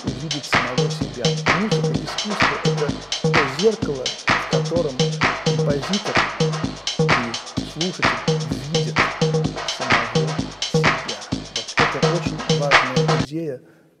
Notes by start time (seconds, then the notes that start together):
0.07 kick, closed hi-hat, cabasa
0.20 cabasa
0.31 closed hi-hat, open hi-hat
0.43 cabasa
0.54 kick, snare, clap, closed hi-hat, cabasa
0.67 cabasa
0.78 closed hi-hat, open hi-hat, low conga
0.90 cabasa
1.01 kick, closed hi-hat, cabasa
1.14 cabasa
1.25 closed hi-hat, open hi-hat, low conga
1.37 cabasa
1.47 kick, snare, clap, closed hi-hat, cabasa
1.61 cabasa
1.72 closed hi-hat, open hi-hat, low conga
1.84 low conga, cabasa
1.94 kick, closed hi-hat, cabasa
2.07 snare, cabasa
2.18 closed hi-hat, open hi-hat
2.30 snare, cabasa
2.41 kick, snare, clap, closed hi-hat, cabasa
2.54 cabasa
2.65 closed hi-hat, open hi-hat, low conga
2.77 snare, cabasa
2.89 kick, closed hi-hat, cabasa
3.01 cabasa
3.12 closed hi-hat, open hi-hat
3.24 low conga, cabasa
3.35 kick, snare, clap, closed hi-hat, cabasa
3.48 closed hi-hat, cabasa
3.59 closed hi-hat, open hi-hat
3.71 cabasa
3.82 kick, closed hi-hat, cabasa
3.95 cabasa
4.06 closed hi-hat, open hi-hat
4.18 cabasa
4.29 kick, snare, clap, closed hi-hat, cabasa
4.42 cabasa
4.51 closed hi-hat, open hi-hat, low conga
4.65 cabasa
4.76 kick, closed hi-hat, cabasa
4.89 cabasa
4.99 closed hi-hat, open hi-hat, low conga
5.12 cabasa
5.23 kick, snare, clap, closed hi-hat, cabasa
5.35 cabasa
5.46 closed hi-hat, open hi-hat, low conga
5.59 low conga, cabasa
5.70 kick, closed hi-hat, cabasa
5.82 snare, cabasa
5.93 closed hi-hat, open hi-hat
6.05 snare, cabasa
6.16 kick, snare, clap, closed hi-hat, cabasa
6.29 cabasa
6.40 closed hi-hat, open hi-hat, low conga
6.52 snare, cabasa
6.63 kick, closed hi-hat, cabasa
6.76 cabasa
6.87 closed hi-hat, open hi-hat
6.99 low conga, cabasa
7.10 kick, snare, clap, closed hi-hat, cabasa
7.23 closed hi-hat, cabasa
7.34 closed hi-hat, open hi-hat
7.46 cabasa
7.57 kick, closed hi-hat, cabasa
7.70 cabasa
7.81 closed hi-hat, open hi-hat
7.93 cabasa
8.04 kick, snare, clap, closed hi-hat, cabasa
8.17 cabasa
8.28 closed hi-hat, open hi-hat, low conga
8.40 cabasa
8.51 kick, closed hi-hat, cabasa
8.64 cabasa
8.75 closed hi-hat, open hi-hat, low conga
8.87 cabasa
8.98 kick, snare, clap, closed hi-hat, cabasa
9.11 cabasa
9.21 closed hi-hat, open hi-hat, low conga
9.34 low conga, cabasa
9.44 kick, closed hi-hat, cabasa
9.56 snare, cabasa
9.68 closed hi-hat, open hi-hat
9.80 snare, cabasa
9.92 kick, snare, clap, closed hi-hat, cabasa
10.04 cabasa
10.15 closed hi-hat, open hi-hat, low conga
10.27 snare, cabasa
10.39 kick, closed hi-hat, cabasa
10.51 cabasa
10.62 closed hi-hat, open hi-hat
10.74 low conga, cabasa
10.85 kick, snare, clap, closed hi-hat, cabasa
10.98 closed hi-hat, cabasa
11.08 closed hi-hat, open hi-hat
11.21 cabasa
11.32 kick, closed hi-hat, cabasa
11.45 cabasa
11.56 closed hi-hat, open hi-hat
11.68 cabasa
11.79 kick, snare, clap, closed hi-hat, cabasa
11.92 cabasa
12.03 snare, closed hi-hat, open hi-hat, low conga
12.15 cabasa
12.25 kick, closed hi-hat, cabasa
12.38 snare, cabasa
12.49 closed hi-hat, open hi-hat, low conga
12.62 cabasa
12.73 snare, clap, closed hi-hat, cabasa
12.85 cabasa
12.96 closed hi-hat, open hi-hat, low conga
13.08 snare, closed hi-hat, low conga, cabasa
13.19 kick, closed hi-hat, crash, cabasa